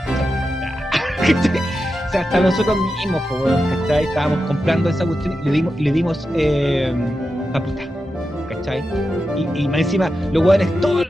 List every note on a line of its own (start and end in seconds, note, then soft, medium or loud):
0.05 0.37 C2 medium
0.05 0.58 C3 loud
0.05 0.37 C3 medium
0.05 0.19 E3 medium
0.05 0.23 G3 medium
0.05 0.19 C4 medium
0.05 0.23 C4 medium
0.05 0.23 E4 medium
0.05 0.45 C5 medium
0.05 0.23 E5 medium
0.05 0.97 G5 medium
0.05 0.97 G5 loud
0.05 0.99 G5 loud
0.43 0.80 E5 medium
0.80 1.17 D5 medium
1.17 1.49 F1 medium
1.17 1.49 F2 medium
1.17 1.35 A3 medium
1.17 1.31 A3 medium
1.17 1.31 C4 medium
1.17 1.35 C4 medium
1.17 1.36 F4 medium
1.17 1.92 C5 medium
1.17 1.36 C5 medium
1.17 1.37 F5 loud
1.17 1.25 F5 loud
1.17 1.23 F5 loud
1.36 1.54 A5 medium
1.36 1.44 A5 loud
1.36 1.42 A5 medium
1.55 1.63 B5 loud
1.55 1.74 B5 loud
1.73 1.83 A5 loud
1.73 1.84 A5 loud
1.84 1.88 G5 medium
1.84 1.93 G5 medium
1.84 1.93 G5 loud
1.92 2.78 C5 loud
1.92 2.00 F5 loud
1.92 2.13 F5 loud
1.92 1.99 F5 loud
2.12 2.19 A5 loud
2.12 2.32 A5 medium
2.12 2.19 A5 medium
2.30 2.63 E1 medium
2.30 2.63 E2 medium
2.30 2.44 G3 medium
2.30 2.49 G3 medium
2.30 2.44 C4 medium
2.30 2.49 C4 medium
2.30 2.49 C5 medium
2.30 2.38 G5 loud
2.30 2.49 G5 loud
2.30 2.38 G5 medium
2.50 2.59 B5 medium
2.50 2.69 B5 loud
2.68 2.77 C6 medium
2.68 2.88 C6 medium
2.68 2.89 C6 loud
2.87 2.92 B5 medium
2.87 2.98 B5 loud
2.97 3.02 A5 medium
2.97 3.08 A5 loud
3.07 3.47 G4 medium
3.07 3.26 G5 medium
3.07 3.27 G5 loud
3.07 3.16 G5 medium
3.26 3.45 C6 loud
3.26 3.35 C6 medium
3.26 3.32 C6 medium
3.45 3.78 F1 medium
3.45 3.78 F2 medium
3.45 3.63 A3 medium
3.45 4.19 A3 medium
3.45 3.63 C4 medium
3.45 3.64 C4 medium
3.45 4.19 C4 medium
3.45 4.22 A4 medium
3.45 3.63 C5 medium
3.45 3.54 F5 medium
3.45 3.51 F5 medium
3.45 3.65 F5 loud
3.65 3.84 A5 medium
3.65 3.83 A5 medium
3.65 3.84 A5 loud
3.83 4.04 B5 medium
3.83 4.03 B5 medium
3.83 4.03 B5 loud
4.03 4.15 A5 medium
4.03 4.13 A5 medium
4.13 4.23 G5 medium
4.13 4.24 G5 medium
4.23 4.56 F#1 medium
4.23 4.56 F#2 medium
4.23 4.62 A3 medium
4.23 4.42 A3 medium
4.23 4.62 C4 medium
4.23 4.42 C4 medium
4.23 4.42 D#4 medium
4.23 4.62 A4 medium
4.23 4.41 C5 medium
4.23 4.42 F#5 medium
4.23 4.31 F#5 medium
4.23 4.43 F#5 medium
4.42 4.62 D5 medium
4.42 4.48 D5 medium
4.42 4.63 D5 medium
4.62 4.97 G1 medium
4.62 5.20 G2 medium
4.62 4.97 G2 medium
4.62 5.43 G3 medium
4.62 4.82 G3 medium
4.62 5.43 C4 medium
4.62 4.82 C4 medium
4.62 4.82 G4 medium
4.62 5.63 G4 medium
4.62 4.82 C5 medium
4.62 5.65 E5 medium
4.62 5.63 E5 medium
5.44 5.78 G1 medium
5.44 5.79 G2 medium
5.44 5.63 G3 medium
5.44 5.54 G3 medium
5.44 5.65 B3 medium
5.44 5.64 D4 medium
5.44 5.64 G4 medium
5.44 5.64 B4 medium
5.84 6.19 C2 soft
5.84 6.03 C3 medium
5.84 5.94 G3 soft
5.84 6.96 A3 medium
5.84 5.94 C4 medium
5.84 6.03 C5 soft
5.84 5.94 C5 soft
5.84 5.91 E5 soft
5.84 6.03 E5 soft
6.04 6.12 D3 soft
6.04 6.13 G3 soft
6.04 6.12 D4 soft
6.04 6.13 C5 soft
6.04 6.22 D5 soft
6.04 6.23 D5 soft
6.04 6.11 E5 soft
6.04 6.23 G5 soft
6.23 6.57 C2 soft
6.23 6.61 E3 soft
6.23 6.32 G3 soft
6.23 6.61 E4 medium
6.23 6.32 C5 soft
6.23 6.60 E5 medium
6.23 6.29 E5 soft
6.23 6.61 E5 medium
6.23 6.43 E5 soft
6.42 6.51 G3 soft
6.42 6.52 C5 soft
6.42 6.49 E5 soft
6.42 6.62 G5 soft
6.61 6.95 C2 soft
6.61 6.80 F3 medium
6.61 6.70 G3 soft
6.61 6.80 F4 medium
6.61 6.70 C5 soft
6.61 6.68 E5 soft
6.61 6.80 E5 soft
6.61 6.70 F5 medium
6.61 6.81 F5 medium
6.80 6.90 E3 medium
6.80 6.89 G3 soft
6.80 6.90 E4 medium
6.80 6.89 C5 soft
6.80 6.91 E5 soft
6.80 6.87 E5 soft
6.80 6.91 E5 medium
6.80 7.00 G5 soft
6.89 6.99 D3 soft
6.89 7.00 D4 soft
6.89 6.98 D5 soft
6.89 7.00 D5 soft
6.99 7.33 E2 soft
6.99 7.18 C3 medium
6.99 7.08 G3 soft
6.99 8.14 G3 soft
6.99 7.19 C4 medium
6.99 7.19 C5 medium
6.99 7.07 C5 soft
6.99 7.08 C5 soft
6.99 7.05 E5 soft
6.99 7.18 E5 soft
7.17 7.37 B2 soft
7.17 7.27 G3 soft
7.17 7.38 B3 medium
7.17 7.36 B4 soft
7.17 7.37 B4 soft
7.17 7.28 C5 soft
7.17 7.24 E5 soft
7.17 7.38 G5 soft
7.36 7.71 E2 medium
7.36 7.95 C3 soft
7.36 7.46 G3 soft
7.36 7.95 C4 medium
7.36 7.93 C5 soft
7.36 7.94 C5 soft
7.36 7.47 C5 soft
7.36 7.44 E5 soft
7.36 7.57 E5 soft
7.56 7.65 G3 soft
7.56 7.66 C5 soft
7.56 7.63 E5 soft
7.56 7.77 G5 soft
7.76 8.10 E2 soft
7.76 7.84 G3 soft
7.76 7.84 C5 soft
7.76 7.82 E5 soft
7.76 7.94 E5 soft
7.95 8.03 G3 soft
7.95 8.04 C5 soft
7.95 8.01 E5 soft
7.95 8.14 G5 soft
8.13 8.47 D2 medium
8.13 8.32 D3 medium
8.13 8.52 F3 medium
8.13 8.23 F3 soft
8.13 8.22 D4 medium
8.13 8.22 A4 soft
8.13 8.33 D5 medium
8.13 8.20 D5 medium
8.13 8.32 D5 medium
8.13 8.32 D5 soft
8.31 8.52 E3 medium
8.31 8.42 F3 soft
8.31 8.41 E4 medium
8.31 8.42 A4 soft
8.31 8.38 D5 soft
8.31 8.50 E5 medium
8.31 8.41 E5 medium
8.31 8.53 F5 soft
8.51 8.85 D2 medium
8.51 8.61 F3 soft
8.51 8.60 F3 medium
8.51 8.89 A3 soft
8.51 8.61 F4 medium
8.51 8.61 A4 soft
8.51 8.71 D5 soft
8.51 8.58 D5 soft
8.51 8.60 F5 medium
8.70 8.80 F3 soft
8.70 8.90 A3 medium
8.70 8.79 A4 medium
8.70 8.80 A4 soft
8.70 8.77 D5 soft
8.70 8.90 F5 soft
8.70 8.89 A5 medium
8.70 8.90 A5 medium
8.89 9.23 D2 medium
8.89 8.99 F3 soft
8.89 9.09 G3 medium
8.89 9.27 B3 medium
8.89 8.98 G4 medium
8.89 8.98 A4 soft
8.89 8.96 D5 soft
8.89 9.08 D5 soft
8.89 9.08 G5 medium
8.89 9.09 G5 medium
9.08 9.12 F3 medium
9.08 9.17 F3 soft
9.08 9.18 F4 medium
9.08 9.18 A4 soft
9.08 9.15 D5 soft
9.08 9.19 F5 medium
9.08 9.26 F5 soft
9.08 9.18 F5 medium
9.18 9.21 E3 medium
9.18 9.24 E4 medium
9.18 9.26 E5 medium
9.18 9.22 E5 medium
9.26 9.60 F2 medium
9.26 9.35 D3 medium
9.26 9.36 F3 medium
9.26 9.64 A3 medium
9.26 9.46 D4 medium
9.26 9.36 A4 medium
9.26 9.35 D5 medium
9.26 9.33 D5 medium
9.26 9.35 D5 medium
9.26 9.45 F5 soft
9.45 9.53 C3 medium
9.45 9.55 F3 soft
9.45 9.64 C4 medium
9.45 9.55 A4 soft
9.45 9.63 C5 medium
9.45 9.53 C5 medium
9.45 9.52 D5 medium
9.45 9.65 D5 medium
9.64 9.97 F2 medium
9.64 10.19 D3 medium
9.64 9.73 F3 medium
9.64 10.01 F3 medium
9.64 10.20 D4 medium
9.64 9.73 A4 soft
9.64 10.19 D5 medium
9.64 9.70 D5 medium
9.64 10.20 D5 medium
9.64 9.83 F5 soft
9.83 9.92 F3 medium
9.83 9.92 A4 medium
9.83 9.89 D5 medium
9.83 10.02 D5 medium
10.01 10.35 F2 medium
10.01 10.10 F3 medium
10.01 10.39 A3 medium
10.01 10.10 A4 medium
10.01 10.07 D5 medium
10.01 10.20 F5 medium
10.20 10.29 F3 medium
10.20 10.29 A4 medium
10.20 10.27 D5 medium
10.20 10.39 D5 medium
10.39 11.03 G2 medium
10.39 10.91 G2 medium
10.39 10.56 D3 medium
10.39 10.52 G3 medium
10.39 11.03 G3 medium
10.39 10.47 D4 medium
10.39 10.52 B4 medium
10.39 10.74 B4 medium
10.39 10.47 D5 medium
10.39 10.56 D5 medium
10.57 10.76 E3 medium
10.57 10.76 E4 medium
10.57 10.65 E5 medium
10.57 10.76 E5 medium
10.75 11.03 F3 medium
10.75 11.03 F4 medium
10.75 10.95 E5 medium
10.75 11.03 F5 medium
10.95 11.03 D5 medium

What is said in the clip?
cachai. Hasta nosotros mismos, pues, weón. Estábamos comprando esa cuestión y le dimos, y le dimos eh, papita, ¿cachai? Y, y más encima, los weones, todos